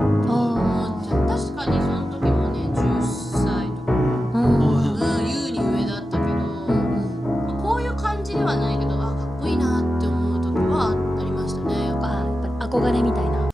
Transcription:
0.00 grand piano G#1 G#2 E3 B3 C#4 G#4, double bass G#1
0.56 double bass F#1, grand piano F#2 E3 F#3 A#3 C#4 F#4
1.11 grand piano C#2 C#3 E3 A#3 C#4 F#4, double bass C#2
1.67 double bass F#1, grand piano F#2 E3 F#3 A#3 C#4 F#4
2.22 double bass C#2, grand piano C#2 C#3 E3 A#3 C#4 F#4
2.50 double bass A1
2.57 grand piano G#1
2.63 grand piano A1
2.72 grand piano A#1
2.77 grand piano B1 B2 E3 G#3 B3 G#4, double bass B1
3.33 double bass B1, grand piano B1 B2 E3 G#3 B3 G#4
3.87 grand piano B1 B2 D#3 A3 B3 F#4, double bass B1
4.43 double bass F#1, grand piano F#1 F#2 D#3 A3 B3 F#4
5.00 grand piano E2 C#3 E3 G#3 B3 E4
5.57 grand piano B1 B2 C#3 G#3 B3 E4
6.13 grand piano E2 C#3 E3 G#3 B3 E4
6.68 grand piano B1 B2 C#3 G#3 B3 E4
7.23 double bass C#2, grand piano C#2 C#3 G#3 C#4 D#4
7.27 grand piano E4
8.33 grand piano C#2 C#3 E3 A3 C#4, double bass C#2
8.37 grand piano G#4
9.43 double bass E2, grand piano E2 E3 G#3 B3 F#4
10.54 double bass F#1, grand piano F#2 E3 F#3 A3 C#4 F#4
11.64 grand piano C#2 C#3 E3 B3 C#4 G#4, double bass C#2
12.74 grand piano C#2 C#3 E3 A3 C#4 F#4, double bass C#2

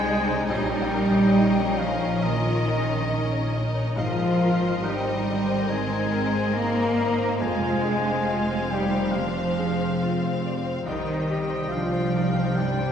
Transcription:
Already playing: double bass section C2, grand piano G2 D4 G4 C5 D5, cello section G#3, french horn section G#3, violin section C4 D5 G5, viola section D#4, flute G#5, oboe G#5
0.06 grand piano D5
0.28 grand piano C5
0.48 grand piano A#1, double bass section A#1, french horn section G3, cello section G3, violin section C#4 A#4 D#5, flute G5, oboe G5
0.65 flute G5 A#5
0.71 grand piano C#5
0.82 flute F5 G5
0.94 grand piano A#4
1.15 grand piano C#5
1.38 grand piano D#4
1.59 grand piano C#5
1.78 cello section F3, flute F5, oboe F5
1.82 french horn section F3, grand piano D#5
2.03 grand piano C#5
2.22 grand piano A#2, cello section D#3, french horn section D#3, viola section F4, flute D#5, oboe D#5
2.46 grand piano C#5
2.68 viola section D#4, grand piano A#4
2.89 grand piano C#5
3.10 viola section C#4, grand piano D#4
3.32 grand piano C#5
3.53 viola section D#4, grand piano D#5
3.75 grand piano C#5
3.96 double bass section G#1, grand piano G#2, french horn section F3, cello section F3, violin section C4 A#4 D#5, viola section F4, flute F5, oboe F5
4.18 grand piano C5
4.41 grand piano A#4
4.61 grand piano C5
4.83 cello section G3, french horn section G3, grand piano D#4, viola section D#4, flute G5, oboe G5
5.04 grand piano C5
5.26 viola section D3, grand piano D5
5.47 grand piano C5
5.68 grand piano D#3, cello section G#3, french horn section G#3, viola section C4, oboe G#5, flute A#5
5.72 flute G#5
5.90 grand piano C5
6.11 viola section C4, grand piano A#4
6.32 grand piano C5
6.54 french horn section A#3, cello section A#3, grand piano D#4, viola section D#4, flute A#5, oboe A#5
6.72 flute C6
6.76 grand piano C5, flute A#5
6.89 flute G#5
6.93 grand piano D5, flute A#5
6.98 viola section D#4
7.17 grand piano C5
7.40 double bass section F1, grand piano F2, cello section G#3, french horn section G#3, violin section C4 C5 F5, viola section F4, oboe G#5, flute G#5
7.61 grand piano C5
7.84 viola section D4, grand piano G#4
8.05 grand piano C5
8.28 viola section C4, grand piano F4
8.51 grand piano C5
8.71 cello section G3, french horn section G3, viola section D#4, grand piano D5, oboe G5, flute G5
8.94 grand piano C5
9.12 grand piano C3, cello section F3, french horn section F3, viola section D4, oboe F5, flute F5
9.38 grand piano C5
9.59 grand piano G#4
9.81 grand piano C5
10.00 viola section C4, grand piano F4
10.24 grand piano C5
10.46 grand piano D5
10.66 grand piano C5
10.84 double bass section C2, grand piano C2, french horn section D#3, cello section D#3, violin section C4 D5 G5, viola section D#4, oboe D#5, flute F5
10.89 flute D#5
11.08 grand piano C5
11.28 viola section G4, grand piano G4
11.49 grand piano C5
11.69 french horn section F3, cello section F3, grand piano D4, viola section F4, flute F5, oboe F5
11.92 grand piano C5
12.14 viola section D#4, grand piano D5
12.36 grand piano C5
12.55 grand piano G2, cello section G3, french horn section G3, viola section D4, oboe G5, flute G5
12.78 grand piano C5

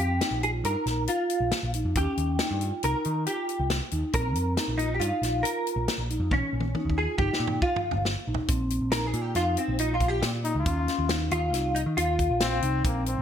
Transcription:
Already playing: vibraphone C4
0.00 picked electric bass F2, hollow-body jazz guitar G4
0.21 vibraphone D#4, snare, closed hi-hat
0.31 picked electric bass A#1
0.43 vibraphone F4, hollow-body jazz guitar G#4, closed hi-hat
0.64 picked electric bass G2, vibraphone D#4, hollow-body jazz guitar A#4, closed hi-hat
0.86 picked electric bass A#1, snare, closed hi-hat
1.08 vibraphone F4, hollow-body jazz guitar F4, closed hi-hat
1.30 closed hi-hat
1.40 picked electric bass A#1
1.52 snare, closed hi-hat
1.63 picked electric bass A#1
1.74 vibraphone D#4, closed hi-hat
1.85 picked electric bass F2
1.95 picked electric bass D#2, vibraphone C#4, hollow-body jazz guitar G4, kick, closed hi-hat
2.18 picked electric bass D#2, closed hi-hat
2.39 vibraphone D#4, snare, closed hi-hat
2.51 picked electric bass G2
2.61 vibraphone F4, closed hi-hat
2.83 picked electric bass C2, vibraphone D#4, hollow-body jazz guitar A#4, closed hi-hat
3.05 picked electric bass D#3, closed hi-hat
3.27 vibraphone F4, hollow-body jazz guitar G4, closed hi-hat
3.49 closed hi-hat
3.59 picked electric bass C2
3.70 snare, closed hi-hat
3.91 picked electric bass D#2, vibraphone D#4, closed hi-hat
4.13 picked electric bass A#1, vibraphone C4, hollow-body jazz guitar A#4, kick, closed hi-hat
4.36 picked electric bass F2, closed hi-hat
4.57 vibraphone D#4, snare, closed hi-hat
4.68 picked electric bass A#1
4.78 hollow-body jazz guitar D#4, vibraphone F4, closed hi-hat
4.94 hollow-body jazz guitar G4
5.00 picked electric bass G2, vibraphone D#4, hollow-body jazz guitar F4, closed hi-hat
5.22 picked electric bass A#1, snare, closed hi-hat
5.43 vibraphone F4, hollow-body jazz guitar A#4, closed hi-hat
5.67 closed hi-hat
5.76 picked electric bass A#1
5.88 snare, closed hi-hat
5.98 picked electric bass A#1
6.10 vibraphone D#4, closed hi-hat
6.20 picked electric bass F2
6.31 picked electric bass A#1, vibraphone C#4, hollow-body jazz guitar C#4, kick, high tom
6.53 picked electric bass A#1
6.60 high tom
6.75 vibraphone D#4, high tom
6.85 picked electric bass D#2
6.90 kick
6.97 vibraphone F4, hollow-body jazz guitar G#4
7.18 picked electric bass G1, vibraphone D#4, hollow-body jazz guitar G4, kick, mid tom
7.33 snare
7.40 picked electric bass A#2
7.47 mid tom
7.62 hollow-body jazz guitar F4, vibraphone F4, kick
7.76 mid tom
7.91 picked electric bass G1, floor tom
8.05 snare
8.27 picked electric bass A#1, vibraphone D#4
8.34 floor tom
8.48 picked electric bass A#1, vibraphone C4, kick, closed hi-hat
8.70 closed hi-hat
8.81 picked electric bass A#1
8.92 vibraphone D#4, hollow-body jazz guitar A#4, snare, closed hi-hat
9.07 hollow-body jazz guitar G#4
9.13 picked electric bass A#2, vibraphone F4, closed hi-hat
9.21 hollow-body jazz guitar G4
9.35 picked electric bass F2, vibraphone D#4, hollow-body jazz guitar F4, snare, closed hi-hat
9.57 hollow-body jazz guitar C4, closed hi-hat
9.68 picked electric bass A#1
9.79 hollow-body jazz guitar D#4, vibraphone F4, closed hi-hat
9.94 hollow-body jazz guitar F4
10.00 picked electric bass A#1, kick, closed hi-hat
10.08 hollow-body jazz guitar G4
10.22 picked electric bass A#2, snare, closed hi-hat
10.44 trombone D#4, vibraphone D#4, closed hi-hat
10.55 picked electric bass C#2
10.59 trombone F4
10.66 picked electric bass D#2, vibraphone C#4, kick, closed hi-hat
10.88 snare, closed hi-hat
10.99 picked electric bass D#2
11.09 vibraphone D#4, snare, closed hi-hat
11.31 picked electric bass D#2, vibraphone F4, hollow-body jazz guitar F4, closed hi-hat
11.52 picked electric bass C2, vibraphone D#4, snare, closed hi-hat
11.75 hollow-body jazz guitar D#4, closed hi-hat
11.86 picked electric bass D#3
11.97 picked electric bass D#2, hollow-body jazz guitar F4, vibraphone F4, closed hi-hat
12.19 kick, closed hi-hat
12.30 picked electric bass A#1
12.41 trombone C4, snare, closed hi-hat
12.62 picked electric bass C2, vibraphone D#4, closed hi-hat
12.84 picked electric bass A#1, trombone A#3, vibraphone C4, kick, closed hi-hat
13.06 trombone C4, closed hi-hat
13.18 picked electric bass A#1

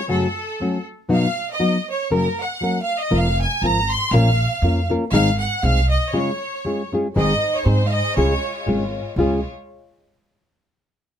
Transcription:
0.08 nylon-string guitar F#2 C#3 F#3 A3 C#4 F#4, violin section A4
0.60 nylon-string guitar F#3 A3 C#4 F#4
1.09 nylon-string guitar B2 F#3 B3 D#4 F#4, violin section F5
1.51 violin section D#5
1.60 nylon-string guitar F#3 B3 D#4 F#4
1.90 violin section C#5
2.10 nylon-string guitar F#2 C#3 F#3 A#3 C#4 A#4, violin section A#4
2.41 violin section F#5
2.61 nylon-string guitar F#3 A#3 C#4 A#4
2.82 violin section F5
2.99 violin section D#5
3.11 upright bass F1, nylon-string guitar F3 C4 F4 A#4
3.16 violin section F5
3.41 violin section G#5
3.62 upright bass G#1, nylon-string guitar F3 C4 F4 A#4, violin section A#5
3.90 violin section C6
4.11 upright bass A#1, nylon-string guitar A#2 F3 A#3 C#4 F4 A#4, violin section F5
4.62 upright bass F2, nylon-string guitar A#3 C#4 F4 A#4
4.90 nylon-string guitar A#3 C#4 F4 A#4
5.12 upright bass G#1, nylon-string guitar G#2 D#3 G#3 C4 D#4 G#4, violin section F5
5.39 violin section F#5
5.63 upright bass C2, nylon-string guitar G#3 C4 D#4 G#4, violin section F5
5.90 violin section D#5
6.13 nylon-string guitar C#3 G#3 C#4 F4 G#4, violin section C#5
6.65 nylon-string guitar G#3 C#4 F4 G#4
6.92 nylon-string guitar G#3 C#4 F4 G#4
7.16 upright bass G#1, nylon-string guitar G#2 D#3 G#3 C4 D#4 G#4, violin section G#3 D#4 C5 D#5
7.56 violin section C#5
7.65 upright bass G#2, nylon-string guitar G#3 C4 D#4 G#4, violin section C5
7.86 violin section F5
7.92 violin section D#5
8.16 upright bass C#2, nylon-string guitar C#3 G#3 C#4 F4 G#4, violin section F4 C#5
8.66 upright bass G#1, nylon-string guitar G#3 C#4 F4 G#4
9.16 upright bass C#2, nylon-string guitar C#3 G#3 C#4 F4 G#4, violin section G#3 F4 C#5

